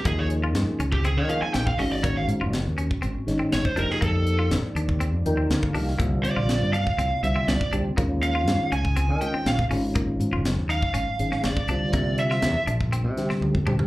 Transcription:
<<
  \new Staff \with { instrumentName = "Lead electric guitar" } { \time 4/4 \key c \phrygian \tempo 4 = 121 aes'16 des''16 r4 r16 g'16 aes'16 des''16 f''16 aes''16 g''16 f''16 ees''16 d''16 | des''16 f''16 r2 r8 des''16 c''16 bes'16 aes'16 | a'4 r2. | r8 d''4 f''4 e''8 d''8 r8 |
r8 f''4 aes''4 g''8 f''8 r8 | r4. f''4. d''4~ | d''8 e''4 r2 r8 | }
  \new Staff \with { instrumentName = "Clean electric guitar" } { \time 4/4 \key c \phrygian bes8 r16 f'8 r16 des'8 c'8 r16 c'8 r16 des'8 | bes8 r16 f'8 r16 des'8 c'8 r16 c'8 r16 d'8 | bes8 r16 f'8 r16 d'8 c'8 r16 c'8 r16 d'8 | bes8 r16 f'8 r16 d'8 c'8 r16 c'8 r16 d'8 |
bes8 r16 f'8 r16 des'8 c'8 r16 c'8 r16 des'8 | bes8 r16 f'8 r16 ees'8 des'8 r16 des'8 r16 d'8 | bes8 r16 f'8 r16 d'8 c'8 r16 c'8 r16 d'8 | }
  \new Staff \with { instrumentName = "Tonewheel organ" } { \time 4/4 \key c \phrygian r1 | r1 | r2 r8 g''8 f''8 f''8 | r1 |
r1 | r1 | r1 | }
  \new Staff \with { instrumentName = "Tonewheel organ" } { \time 4/4 \key c \phrygian <f bes ees' aes'>4. r4 <f bes ees' aes'>8. r16 <ees aes des' ges'>8~ | <ees aes des' ges'>4 r4. <ees aes des' ees'>8. r16 <f bes ees' g'>8~ | <f bes ees' g'>4 r4. <f bes ees' bes'>8. r16 <f bes ees' g'>8 | <d g c' f'>4. r4 <d g c' f'>8. r16 <d g c' g'>8 |
<ees aes des' f'>4. r4 <ees aes des' f'>8. r16 <ees aes des' f'>8~ | <ees aes des' f'>4 r4. <ees aes des' aes'>8. r16 <d g c' f'>8~ | <d g c' f'>4 r4. <d g c' g'>8. r16 <d g c' g'>8 | }
  \new Staff \with { instrumentName = "Analog synth pad" } { \time 4/4 \key c \phrygian <ees bes c' des' f' aes'>2.~ <ees bes c' des' f' aes'>8 <aes des' ges'>8~ | <aes des' ges'>2.~ <aes des' ges'>8 <f bes c' ees' g' d''>8~ | <f bes c' ees' g' d''>1 | <c g a bes f'>1 |
<ees des' aes'>2.~ <ees des' aes'>8 <ges aes des'>8~ | <ges aes des'>2.~ <ges aes des'>8 <c g a bes d' f'>8~ | <c g a bes d' f'>1 | }
  \new Staff \with { instrumentName = "Fingered electric bass" } { \clef bass \time 4/4 \key c \phrygian ees,4 g,16 r16 des,8. ees8 r16 bes,,8 aes,,8~ | aes,,8 aes,16 ges,,8 ees,8 r16 aes,,16 r16 aes,,16 r16 aes,,16 r16 f,,16 r16 | f,4 a,,16 r16 ees,8. f,16 ees,8 d,8 c,8 | c,8 c16 bes,,8 g,8 r16 c,16 r16 c,16 r16 c,16 r16 c,16 r16 |
ees,4 g,16 r16 des,8. ees8 r16 bes,,8 aes,,8~ | aes,,8 aes,16 ges,,8 ees,8 r16 aes,,16 r16 aes,,16 r16 aes,,16 r16 c,16 r16 | c4 e,16 r16 bes,,8. c8 r16 d,4 | }
  \new DrumStaff \with { instrumentName = "Drums" } \drummode { \time 4/4 <hh bd>8 hh8 <hh sn>8 hh16 bd16 hh8 hh8 <hh sn>16 bd16 hho8 | <hh bd>8 hh8 <hh sn>8 hh16 bd16 hh8 <hh sn>8 <hh sn>16 bd16 hh16 sn16 | <hh bd>8 hh8 <hh sn>8 hh16 bd16 hh8 hh8 <hh sn>16 bd16 hho16 sn16 | <hh bd>8 hh8 <hh sn>8 hh16 bd16 hh8 hh8 <hh sn>16 bd16 hh8 |
<hh bd>8 hh8 <hh sn>8 hh16 bd16 hh8 hh8 <hh sn>16 bd16 hho8 | <hh bd>8 hh8 <hh sn>8 hh16 bd16 hh8 hh16 sn16 <hh sn>16 bd16 hh8 | <hh bd>8 hh16 sn16 <hh sn>8 hh16 bd16 hh8 <hh sn>16 sn16 tommh16 bd16 toml16 tomfh16 | }
>>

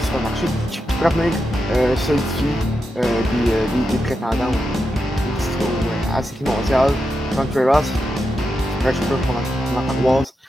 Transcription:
<<
  \new Staff \with { instrumentName = "Distorted electric guitar" } { \clef bass \time 4/4 \key g \major \tempo 4 = 140 <d, a, d>4 <d, a,>8 r8 <c g c'>8 <d, a, d>8 <d, a,>8 <g, d g>8~ | <g, d g>8 <f, c f>4 <a, e a>8 <d, a,>8 r8 <g, d g>8 <d, a, d>8 | <d, a, d>4 <d, a,>8 r8 <c g c'>8 <d, a, d>8 <d, a,>8 <g, d g>8~ | <g, d g>8 <f, c f>4 <a, e a>8 <d, a,>8 r8 <g, d g>8 <d, a, d>8 |
<d, a, d>4 <d, a,>8 r8 <c g c'>8 <d, a, d>8 <d, a,>8 <g, d g>8~ | <g, d g>8 <f, c f>4 <c g c'>2~ <c g c'>8 | }
  \new Staff \with { instrumentName = "Overdriven electric guitar" } { \clef bass \time 4/4 \key g \major <d, a, d>4 <d, a,>8 r8 <c g c'>8 <d, a, d>8 <d, a,>8 <g, d g>8~ | <g, d g>8 <f, c f>4 <a, e a>8 <d, a,>8 r8 <g, d g>8 <d, a, d>8 | <d, a, d>4 <d, a,>8 r8 <c g c'>8 <d, a, d>8 <d, a,>8 <g, d g>8~ | <g, d g>8 <f, c f>4 <a, e a>8 <d, a,>8 r8 <g, d g>8 <d, a, d>8 |
<d, a, d>4 <d, a,>8 r8 <c g c'>8 <d, a, d>8 <d, a,>8 <g, d g>8~ | <g, d g>8 <f, c f>4 <c g c'>2~ <c g c'>8 | }
  \new Staff \with { instrumentName = "Fingered electric bass" } { \clef bass \time 4/4 \key g \major d,,4 d,,8 r8 c,8 d,,8 d,,8 g,,8~ | g,,8 f,,4 a,,8 d,,8 r8 g,,8 d,,8 | d,,4 d,,8 r8 c,8 d,,8 d,,8 g,,8~ | g,,8 f,,4 a,,8 d,,8 r8 g,,8 d,,8 |
d,,4 d,,8 r8 c,8 d,,8 d,,8 g,,8~ | g,,8 f,,4 c,2~ c,8 | }
  \new DrumStaff \with { instrumentName = "Drums" } \drummode { \time 4/4 <hh bd>8 hh8 <hh sn>16 sn16 hh8 <hh bd>8 <hh bd>8 <hh sn>8 <hh bd>8 | <hh bd>8 <hh bd>8 <hh sn>16 sn16 <hh bd>8 <hh bd>8 hh8 <hh sn>8 <hh bd>8 | <hh bd>8 hh8 <hh sn>8 hh8 <hh bd>8 <hh bd>8 <hh sn>8 <hh bd>8 | <hh bd>8 <hh bd>8 <hh sn>8 <hh bd>8 <hh bd>8 hh8 <hh sn>8 <hh bd>8 |
<hh bd>8 hh8 <hh sn>8 hh8 <hh bd>8 <hh bd>8 <hh sn>8 <hh bd>8 | <hh bd>8 <hh bd>8 <hh sn>8 <hh bd>8 hh8 hh8 sn16 tommh16 toml16 tomfh16 | }
>>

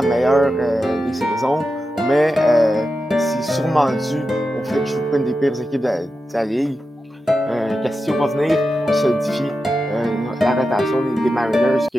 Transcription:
\new Staff \with { instrumentName = "Nylon-string guitar" } { \time 6/8 \key d \phrygian \tempo 4. = 51 << { a'4 g'8 bes'4 f''8 | ees''4 d''8 ees''4 c''8 | a'2~ a'8 r8 | e''4 d''8 ees''8 d''4 |
f''4 ees''8 g'4 d''8 | } \\ { f,8 c'8 <c' f'>8 bes,8 d'8 <d' f'>8 | ees8 bes8 <bes g'>8 c8 a8 <a ees'>8 | <d a fis'>2. | cis8 a8 <a g'>8 d8 a8 <a f'>8 |
d8 bes8 <bes f'>8 ees8 bes8 <bes d'>8 | } >> }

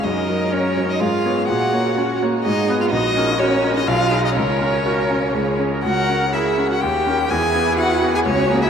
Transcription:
<<
  \new Staff \with { instrumentName = "Violin" } { \time 3/4 \key fis \major \tempo 4 = 124 dis''4 cis''8. dis''16 eis''4 | fis''4. r8 dis''8. eis''16 | dis''4 cis''8. dis''16 eis''8. dis''16 | cis''2~ cis''8 r8 |
\key e \lydian fis''4 e''8. fis''16 g''4 | gis''4 fis''8. gis''16 cis''8. e''16 | }
  \new Staff \with { instrumentName = "Viola" } { \time 3/4 \key fis \major ais'2 gis'4~ | gis'4 fis'4 gis'4 | fis'4 fis'2 | ais'4 ais'4 gis'8. ais'16 |
\key e \lydian ais'4 gis'4 g'4 | e'2 fis'4 | }
  \new Staff \with { instrumentName = "Cello" } { \time 3/4 \key fis \major dis'4 cis'8. dis'16 eis'4 | fis'4. r8 dis'8. eis'16 | dis'4 cis'8. dis'16 eis'8. dis'16 | cis'2~ cis'8 r8 |
\key e \lydian fis'4 e'8. fis'16 g'4 | gis'4 fis'8. gis'16 cis'8. e'16 | }
  \new Staff \with { instrumentName = "Grand piano" } { \time 3/4 \key fis \major fis,8 <fis ais'>8 <cis' ais'>8 <fis ais'>8 gis,8 <b cis''>8 | ais,8 <ais cis''>8 <cis' cis''>8 <ais cis''>8 gis,8 <b b'>8 | ais,,8 <cis' ais'>8 <fis' ais'>8 <cis' ais'>8 b,,8 <dis' gis'>8 | cis,8 <cis' ais'>8 <fis' ais'>8 <cis' ais'>8 cis,8 <cis' gis'>8 |
\key e \lydian cis,8 <cis' ais'>8 <gis' ais'>8 <cis' ais'>8 dis,8 <cis' ais'>8 | e,8 <b gis'>8 <e' gis'>8 <b gis'>8 cis,8 <ais gis'>8 | }
>>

